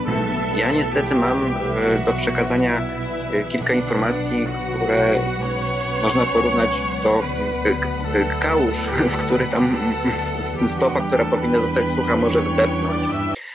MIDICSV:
0, 0, Header, 1, 12, 480
1, 0, Start_track
1, 0, Key_signature, 2, "minor"
1, 0, Tempo, 879765
1, 38, Time_signature, 4, 2, 24, 8
1, 2437, Tempo, 955414
1, 2917, Tempo, 882353
1, 3877, Tempo, 842697
1, 6277, Tempo, 865801
1, 7357, End_track
2, 0, Start_track
2, 0, Title_t, "Flute"
2, 0, Program_c, 0, 73
2, 41, Note_on_c, 0, 81, 83
2, 531, Note_on_c, 0, 79, 87
2, 539, Note_off_c, 0, 81, 0
2, 994, Note_on_c, 0, 78, 82
2, 1002, Note_off_c, 0, 79, 0
2, 1489, Note_on_c, 0, 76, 82
2, 1497, Note_off_c, 0, 78, 0
2, 1819, Note_off_c, 0, 76, 0
2, 1976, Note_on_c, 0, 74, 78
2, 2447, Note_on_c, 0, 78, 85
2, 2454, Note_off_c, 0, 74, 0
2, 2922, Note_on_c, 0, 85, 105
2, 2930, Note_off_c, 0, 78, 0
2, 3876, Note_off_c, 0, 85, 0
2, 3879, Note_on_c, 0, 83, 76
2, 4367, Note_on_c, 0, 81, 92
2, 4376, Note_off_c, 0, 83, 0
2, 4845, Note_off_c, 0, 81, 0
2, 4848, Note_on_c, 0, 79, 80
2, 4960, Note_on_c, 0, 81, 77
2, 4969, Note_off_c, 0, 79, 0
2, 5079, Note_on_c, 0, 83, 81
2, 5088, Note_off_c, 0, 81, 0
2, 5197, Note_on_c, 0, 79, 70
2, 5206, Note_off_c, 0, 83, 0
2, 5319, Note_off_c, 0, 79, 0
2, 5323, Note_on_c, 0, 81, 86
2, 5643, Note_off_c, 0, 81, 0
2, 5803, Note_on_c, 0, 79, 76
2, 5909, Note_off_c, 0, 79, 0
2, 5912, Note_on_c, 0, 78, 70
2, 6038, Note_on_c, 0, 79, 76
2, 6047, Note_off_c, 0, 78, 0
2, 6159, Note_on_c, 0, 81, 74
2, 6168, Note_off_c, 0, 79, 0
2, 6277, Note_on_c, 0, 83, 90
2, 6286, Note_off_c, 0, 81, 0
2, 6753, Note_on_c, 0, 85, 83
2, 6761, Note_off_c, 0, 83, 0
2, 7112, Note_on_c, 0, 86, 79
2, 7121, Note_off_c, 0, 85, 0
2, 7230, Note_on_c, 0, 88, 91
2, 7238, Note_off_c, 0, 86, 0
2, 7357, Note_off_c, 0, 88, 0
2, 7357, End_track
3, 0, Start_track
3, 0, Title_t, "Violin section"
3, 0, Program_c, 1, 48
3, 45, Note_on_c, 1, 81, 85
3, 513, Note_off_c, 1, 81, 0
3, 523, Note_on_c, 1, 79, 82
3, 990, Note_off_c, 1, 79, 0
3, 993, Note_on_c, 1, 78, 79
3, 1477, Note_off_c, 1, 78, 0
3, 1478, Note_on_c, 1, 76, 78
3, 1963, Note_off_c, 1, 76, 0
3, 1970, Note_on_c, 1, 74, 74
3, 2431, Note_off_c, 1, 74, 0
3, 2445, Note_on_c, 1, 78, 80
3, 2921, Note_off_c, 1, 78, 0
3, 2925, Note_on_c, 1, 85, 96
3, 3881, Note_off_c, 1, 85, 0
3, 3884, Note_on_c, 1, 83, 70
3, 4357, Note_off_c, 1, 83, 0
3, 4361, Note_on_c, 1, 81, 82
3, 4844, Note_on_c, 1, 79, 88
3, 4846, Note_off_c, 1, 81, 0
3, 4966, Note_on_c, 1, 81, 77
3, 4968, Note_off_c, 1, 79, 0
3, 5088, Note_off_c, 1, 81, 0
3, 5093, Note_on_c, 1, 83, 84
3, 5210, Note_off_c, 1, 83, 0
3, 5219, Note_on_c, 1, 79, 76
3, 5332, Note_off_c, 1, 79, 0
3, 5337, Note_on_c, 1, 81, 82
3, 5804, Note_off_c, 1, 81, 0
3, 5804, Note_on_c, 1, 79, 69
3, 5918, Note_off_c, 1, 79, 0
3, 5920, Note_on_c, 1, 78, 68
3, 6037, Note_off_c, 1, 78, 0
3, 6039, Note_on_c, 1, 79, 73
3, 6155, Note_on_c, 1, 81, 77
3, 6156, Note_off_c, 1, 79, 0
3, 6273, Note_on_c, 1, 83, 89
3, 6275, Note_off_c, 1, 81, 0
3, 6750, Note_off_c, 1, 83, 0
3, 6753, Note_on_c, 1, 85, 81
3, 7114, Note_on_c, 1, 86, 78
3, 7116, Note_off_c, 1, 85, 0
3, 7231, Note_on_c, 1, 88, 86
3, 7232, Note_off_c, 1, 86, 0
3, 7352, Note_off_c, 1, 88, 0
3, 7357, End_track
4, 0, Start_track
4, 0, Title_t, "Violin section"
4, 0, Program_c, 2, 48
4, 54, Note_on_c, 2, 76, 77
4, 517, Note_off_c, 2, 76, 0
4, 530, Note_on_c, 2, 76, 77
4, 1461, Note_off_c, 2, 76, 0
4, 1477, Note_on_c, 2, 76, 74
4, 1953, Note_off_c, 2, 76, 0
4, 1967, Note_on_c, 2, 78, 73
4, 2432, Note_off_c, 2, 78, 0
4, 2438, Note_on_c, 2, 78, 83
4, 3855, Note_off_c, 2, 78, 0
4, 3888, Note_on_c, 2, 78, 77
4, 5783, Note_off_c, 2, 78, 0
4, 5805, Note_on_c, 2, 79, 65
4, 6268, Note_off_c, 2, 79, 0
4, 6280, Note_on_c, 2, 79, 77
4, 7357, Note_off_c, 2, 79, 0
4, 7357, End_track
5, 0, Start_track
5, 0, Title_t, "Cello section"
5, 0, Program_c, 3, 48
5, 35, Note_on_c, 3, 69, 99
5, 508, Note_off_c, 3, 69, 0
5, 524, Note_on_c, 3, 67, 96
5, 991, Note_off_c, 3, 67, 0
5, 994, Note_on_c, 3, 66, 92
5, 1467, Note_off_c, 3, 66, 0
5, 1481, Note_on_c, 3, 64, 86
5, 1955, Note_off_c, 3, 64, 0
5, 1968, Note_on_c, 3, 62, 91
5, 2440, Note_off_c, 3, 62, 0
5, 2447, Note_on_c, 3, 66, 105
5, 2921, Note_off_c, 3, 66, 0
5, 2923, Note_on_c, 3, 73, 117
5, 3880, Note_off_c, 3, 73, 0
5, 3883, Note_on_c, 3, 71, 94
5, 4366, Note_off_c, 3, 71, 0
5, 4372, Note_on_c, 3, 69, 98
5, 4842, Note_off_c, 3, 69, 0
5, 4849, Note_on_c, 3, 67, 103
5, 4970, Note_off_c, 3, 67, 0
5, 4974, Note_on_c, 3, 69, 97
5, 5090, Note_on_c, 3, 71, 90
5, 5092, Note_off_c, 3, 69, 0
5, 5209, Note_off_c, 3, 71, 0
5, 5209, Note_on_c, 3, 67, 90
5, 5324, Note_off_c, 3, 67, 0
5, 5327, Note_on_c, 3, 69, 101
5, 5797, Note_on_c, 3, 67, 88
5, 5799, Note_off_c, 3, 69, 0
5, 5917, Note_off_c, 3, 67, 0
5, 5925, Note_on_c, 3, 66, 81
5, 6036, Note_on_c, 3, 67, 90
5, 6040, Note_off_c, 3, 66, 0
5, 6155, Note_off_c, 3, 67, 0
5, 6155, Note_on_c, 3, 69, 86
5, 6274, Note_off_c, 3, 69, 0
5, 6276, Note_on_c, 3, 71, 99
5, 6752, Note_off_c, 3, 71, 0
5, 6754, Note_on_c, 3, 73, 101
5, 7117, Note_off_c, 3, 73, 0
5, 7117, Note_on_c, 3, 74, 90
5, 7232, Note_on_c, 3, 76, 101
5, 7236, Note_off_c, 3, 74, 0
5, 7353, Note_off_c, 3, 76, 0
5, 7357, End_track
6, 0, Start_track
6, 0, Title_t, "Oboe"
6, 0, Program_c, 4, 68
6, 34, Note_on_c, 4, 69, 83
6, 507, Note_on_c, 4, 67, 83
6, 515, Note_off_c, 4, 69, 0
6, 981, Note_on_c, 4, 66, 87
6, 989, Note_off_c, 4, 67, 0
6, 1368, Note_off_c, 4, 66, 0
6, 1461, Note_on_c, 4, 64, 76
6, 1798, Note_off_c, 4, 64, 0
6, 1970, Note_on_c, 4, 62, 79
6, 2435, Note_on_c, 4, 66, 85
6, 2443, Note_off_c, 4, 62, 0
6, 2918, Note_on_c, 4, 73, 103
6, 2927, Note_off_c, 4, 66, 0
6, 3866, Note_off_c, 4, 73, 0
6, 3869, Note_on_c, 4, 71, 69
6, 4362, Note_on_c, 4, 69, 82
6, 4370, Note_off_c, 4, 71, 0
6, 4837, Note_on_c, 4, 67, 84
6, 4845, Note_off_c, 4, 69, 0
6, 4960, Note_on_c, 4, 69, 77
6, 4969, Note_off_c, 4, 67, 0
6, 5077, Note_on_c, 4, 71, 76
6, 5085, Note_off_c, 4, 69, 0
6, 5198, Note_off_c, 4, 71, 0
6, 5202, Note_on_c, 4, 67, 74
6, 5321, Note_on_c, 4, 69, 84
6, 5329, Note_off_c, 4, 67, 0
6, 5648, Note_off_c, 4, 69, 0
6, 5803, Note_on_c, 4, 67, 70
6, 5926, Note_on_c, 4, 66, 67
6, 5935, Note_off_c, 4, 67, 0
6, 6030, Note_on_c, 4, 67, 73
6, 6038, Note_off_c, 4, 66, 0
6, 6149, Note_on_c, 4, 69, 72
6, 6158, Note_off_c, 4, 67, 0
6, 6261, Note_on_c, 4, 71, 84
6, 6270, Note_off_c, 4, 69, 0
6, 6731, Note_on_c, 4, 73, 86
6, 6739, Note_off_c, 4, 71, 0
6, 7088, Note_on_c, 4, 74, 75
6, 7096, Note_off_c, 4, 73, 0
6, 7214, Note_on_c, 4, 76, 76
6, 7222, Note_off_c, 4, 74, 0
6, 7351, Note_off_c, 4, 76, 0
6, 7357, End_track
7, 0, Start_track
7, 0, Title_t, "Viola section"
7, 0, Program_c, 5, 48
7, 36, Note_on_c, 5, 71, 72
7, 39, Note_on_c, 5, 59, 72
7, 508, Note_off_c, 5, 71, 0
7, 510, Note_off_c, 5, 59, 0
7, 522, Note_on_c, 5, 71, 78
7, 524, Note_on_c, 5, 59, 76
7, 1457, Note_off_c, 5, 71, 0
7, 1458, Note_off_c, 5, 59, 0
7, 1478, Note_on_c, 5, 71, 73
7, 1479, Note_on_c, 5, 59, 72
7, 1953, Note_off_c, 5, 71, 0
7, 1954, Note_off_c, 5, 59, 0
7, 1966, Note_on_c, 5, 59, 68
7, 1966, Note_on_c, 5, 71, 67
7, 2429, Note_off_c, 5, 59, 0
7, 2429, Note_off_c, 5, 71, 0
7, 2438, Note_on_c, 5, 71, 81
7, 2439, Note_on_c, 5, 59, 75
7, 3855, Note_off_c, 5, 71, 0
7, 3856, Note_off_c, 5, 59, 0
7, 3877, Note_on_c, 5, 71, 81
7, 3880, Note_on_c, 5, 59, 77
7, 5777, Note_off_c, 5, 71, 0
7, 5778, Note_off_c, 5, 59, 0
7, 5802, Note_on_c, 5, 59, 70
7, 5808, Note_on_c, 5, 71, 75
7, 6265, Note_off_c, 5, 71, 0
7, 6266, Note_off_c, 5, 59, 0
7, 6272, Note_on_c, 5, 71, 81
7, 6274, Note_on_c, 5, 59, 79
7, 7357, Note_off_c, 5, 59, 0
7, 7357, Note_off_c, 5, 71, 0
7, 7357, End_track
8, 0, Start_track
8, 0, Title_t, "Harp"
8, 0, Program_c, 6, 46
8, 0, Note_on_c, 6, 54, 57
8, 0, Note_on_c, 6, 59, 53
8, 0, Note_on_c, 6, 62, 56
8, 55, Note_on_c, 6, 47, 71
8, 68, Note_off_c, 6, 62, 0
8, 69, Note_off_c, 6, 54, 0
8, 178, Note_on_c, 6, 55, 53
8, 297, Note_on_c, 6, 64, 59
8, 414, Note_off_c, 6, 55, 0
8, 420, Note_on_c, 6, 55, 52
8, 530, Note_off_c, 6, 59, 0
8, 649, Note_off_c, 6, 55, 0
8, 655, Note_on_c, 6, 55, 53
8, 769, Note_on_c, 6, 57, 46
8, 883, Note_off_c, 6, 55, 0
8, 890, Note_on_c, 6, 55, 51
8, 960, Note_off_c, 6, 57, 0
8, 999, Note_off_c, 6, 47, 0
8, 1006, Note_on_c, 6, 47, 62
8, 1115, Note_on_c, 6, 59, 50
8, 1234, Note_off_c, 6, 64, 0
8, 1241, Note_on_c, 6, 64, 57
8, 1354, Note_off_c, 6, 55, 0
8, 1361, Note_on_c, 6, 55, 51
8, 1486, Note_off_c, 6, 59, 0
8, 1492, Note_on_c, 6, 59, 58
8, 1604, Note_off_c, 6, 55, 0
8, 1610, Note_on_c, 6, 55, 56
8, 1736, Note_on_c, 6, 57, 43
8, 1851, Note_off_c, 6, 55, 0
8, 1858, Note_on_c, 6, 55, 53
8, 1933, Note_off_c, 6, 57, 0
8, 1968, Note_off_c, 6, 47, 0
8, 1974, Note_on_c, 6, 47, 69
8, 1987, Note_off_c, 6, 64, 0
8, 1988, Note_off_c, 6, 55, 0
8, 2093, Note_on_c, 6, 54, 51
8, 2205, Note_on_c, 6, 66, 58
8, 2319, Note_off_c, 6, 54, 0
8, 2325, Note_on_c, 6, 54, 54
8, 2438, Note_off_c, 6, 59, 0
8, 2444, Note_on_c, 6, 59, 57
8, 2555, Note_off_c, 6, 54, 0
8, 2561, Note_on_c, 6, 54, 50
8, 2689, Note_on_c, 6, 55, 46
8, 2809, Note_off_c, 6, 54, 0
8, 2815, Note_on_c, 6, 54, 51
8, 2888, Note_off_c, 6, 55, 0
8, 2923, Note_off_c, 6, 47, 0
8, 2930, Note_on_c, 6, 47, 66
8, 3048, Note_off_c, 6, 59, 0
8, 3168, Note_off_c, 6, 66, 0
8, 3174, Note_on_c, 6, 66, 57
8, 3288, Note_off_c, 6, 54, 0
8, 3295, Note_on_c, 6, 54, 54
8, 3406, Note_on_c, 6, 59, 53
8, 3525, Note_off_c, 6, 54, 0
8, 3531, Note_on_c, 6, 54, 56
8, 3656, Note_on_c, 6, 55, 45
8, 3763, Note_off_c, 6, 54, 0
8, 3769, Note_on_c, 6, 54, 53
8, 3849, Note_off_c, 6, 55, 0
8, 3893, Note_on_c, 6, 50, 66
8, 3903, Note_off_c, 6, 47, 0
8, 4013, Note_on_c, 6, 62, 53
8, 4127, Note_off_c, 6, 66, 0
8, 4133, Note_on_c, 6, 66, 57
8, 4250, Note_off_c, 6, 62, 0
8, 4257, Note_on_c, 6, 62, 52
8, 4365, Note_off_c, 6, 59, 0
8, 4372, Note_on_c, 6, 59, 57
8, 4483, Note_off_c, 6, 62, 0
8, 4490, Note_on_c, 6, 62, 48
8, 4617, Note_on_c, 6, 64, 50
8, 4729, Note_off_c, 6, 62, 0
8, 4736, Note_on_c, 6, 62, 54
8, 4817, Note_off_c, 6, 64, 0
8, 4852, Note_off_c, 6, 50, 0
8, 4859, Note_on_c, 6, 50, 63
8, 4973, Note_off_c, 6, 59, 0
8, 5095, Note_off_c, 6, 66, 0
8, 5102, Note_on_c, 6, 66, 54
8, 5218, Note_off_c, 6, 62, 0
8, 5224, Note_on_c, 6, 62, 52
8, 5345, Note_on_c, 6, 59, 56
8, 5450, Note_off_c, 6, 62, 0
8, 5457, Note_on_c, 6, 62, 53
8, 5575, Note_on_c, 6, 64, 45
8, 5685, Note_off_c, 6, 62, 0
8, 5691, Note_on_c, 6, 62, 53
8, 5770, Note_off_c, 6, 64, 0
8, 5807, Note_on_c, 6, 52, 67
8, 5824, Note_off_c, 6, 50, 0
8, 5824, Note_off_c, 6, 54, 0
8, 5825, Note_off_c, 6, 66, 0
8, 5928, Note_on_c, 6, 64, 51
8, 6048, Note_on_c, 6, 67, 54
8, 6163, Note_off_c, 6, 64, 0
8, 6170, Note_on_c, 6, 64, 50
8, 6279, Note_off_c, 6, 59, 0
8, 6286, Note_on_c, 6, 59, 56
8, 6396, Note_off_c, 6, 64, 0
8, 6402, Note_on_c, 6, 64, 47
8, 6521, Note_on_c, 6, 66, 46
8, 6628, Note_off_c, 6, 64, 0
8, 6635, Note_on_c, 6, 64, 47
8, 6720, Note_off_c, 6, 66, 0
8, 6747, Note_off_c, 6, 52, 0
8, 6754, Note_on_c, 6, 52, 63
8, 6869, Note_off_c, 6, 59, 0
8, 6876, Note_on_c, 6, 59, 49
8, 6994, Note_off_c, 6, 67, 0
8, 7001, Note_on_c, 6, 67, 54
8, 7116, Note_off_c, 6, 64, 0
8, 7123, Note_on_c, 6, 64, 49
8, 7239, Note_off_c, 6, 59, 0
8, 7246, Note_on_c, 6, 59, 55
8, 7354, Note_off_c, 6, 64, 0
8, 7357, Note_off_c, 6, 52, 0
8, 7357, Note_off_c, 6, 59, 0
8, 7357, Note_off_c, 6, 62, 0
8, 7357, Note_off_c, 6, 67, 0
8, 7357, End_track
9, 0, Start_track
9, 0, Title_t, "French horn section"
9, 0, Program_c, 7, 60
9, 52, Note_on_c, 7, 57, 93
9, 516, Note_off_c, 7, 57, 0
9, 527, Note_on_c, 7, 55, 90
9, 993, Note_off_c, 7, 55, 0
9, 1005, Note_on_c, 7, 54, 88
9, 1473, Note_off_c, 7, 54, 0
9, 1481, Note_on_c, 7, 52, 78
9, 1965, Note_off_c, 7, 52, 0
9, 1970, Note_on_c, 7, 50, 83
9, 2441, Note_off_c, 7, 50, 0
9, 2448, Note_on_c, 7, 54, 87
9, 2843, Note_off_c, 7, 54, 0
9, 2929, Note_on_c, 7, 61, 104
9, 3864, Note_off_c, 7, 61, 0
9, 3884, Note_on_c, 7, 59, 79
9, 4357, Note_off_c, 7, 59, 0
9, 4366, Note_on_c, 7, 57, 88
9, 4848, Note_on_c, 7, 55, 84
9, 4849, Note_off_c, 7, 57, 0
9, 4965, Note_on_c, 7, 57, 80
9, 4970, Note_off_c, 7, 55, 0
9, 5088, Note_off_c, 7, 57, 0
9, 5093, Note_on_c, 7, 59, 88
9, 5211, Note_off_c, 7, 59, 0
9, 5211, Note_on_c, 7, 55, 73
9, 5326, Note_off_c, 7, 55, 0
9, 5328, Note_on_c, 7, 57, 87
9, 5784, Note_on_c, 7, 55, 70
9, 5800, Note_off_c, 7, 57, 0
9, 5910, Note_off_c, 7, 55, 0
9, 5913, Note_on_c, 7, 54, 70
9, 6026, Note_on_c, 7, 55, 83
9, 6034, Note_off_c, 7, 54, 0
9, 6142, Note_on_c, 7, 57, 75
9, 6150, Note_off_c, 7, 55, 0
9, 6268, Note_off_c, 7, 57, 0
9, 6277, Note_on_c, 7, 59, 89
9, 6748, Note_on_c, 7, 61, 87
9, 6752, Note_off_c, 7, 59, 0
9, 7105, Note_on_c, 7, 62, 74
9, 7113, Note_off_c, 7, 61, 0
9, 7226, Note_on_c, 7, 64, 83
9, 7230, Note_off_c, 7, 62, 0
9, 7350, Note_off_c, 7, 64, 0
9, 7357, End_track
10, 0, Start_track
10, 0, Title_t, "Trombone section"
10, 0, Program_c, 8, 61
10, 44, Note_on_c, 8, 59, 74
10, 47, Note_on_c, 8, 52, 69
10, 1874, Note_off_c, 8, 52, 0
10, 1874, Note_off_c, 8, 59, 0
10, 1967, Note_on_c, 8, 59, 66
10, 1969, Note_on_c, 8, 54, 69
10, 3857, Note_off_c, 8, 59, 0
10, 3859, Note_off_c, 8, 54, 0
10, 3881, Note_on_c, 8, 59, 71
10, 3882, Note_on_c, 8, 54, 65
10, 5779, Note_off_c, 8, 54, 0
10, 5779, Note_off_c, 8, 59, 0
10, 5808, Note_on_c, 8, 55, 68
10, 5812, Note_on_c, 8, 62, 69
10, 7357, Note_off_c, 8, 55, 0
10, 7357, Note_off_c, 8, 62, 0
10, 7357, End_track
11, 0, Start_track
11, 0, Title_t, "Timpani"
11, 0, Program_c, 10, 47
11, 42, Note_on_c, 10, 47, 93
11, 735, Note_off_c, 10, 47, 0
11, 1968, Note_on_c, 10, 47, 81
11, 2658, Note_off_c, 10, 47, 0
11, 7357, End_track
12, 0, Start_track
12, 0, Title_t, "Double bass section"
12, 0, Program_c, 11, 48
12, 46, Note_on_c, 11, 35, 79
12, 1944, Note_off_c, 11, 35, 0
12, 1970, Note_on_c, 11, 35, 78
12, 3381, Note_off_c, 11, 35, 0
12, 3410, Note_on_c, 11, 37, 66
12, 3882, Note_off_c, 11, 37, 0
12, 3884, Note_on_c, 11, 38, 78
12, 5780, Note_off_c, 11, 38, 0
12, 5797, Note_on_c, 11, 40, 81
12, 7212, Note_off_c, 11, 40, 0
12, 7238, Note_on_c, 11, 43, 67
12, 7357, Note_off_c, 11, 43, 0
12, 7357, End_track
0, 0, End_of_file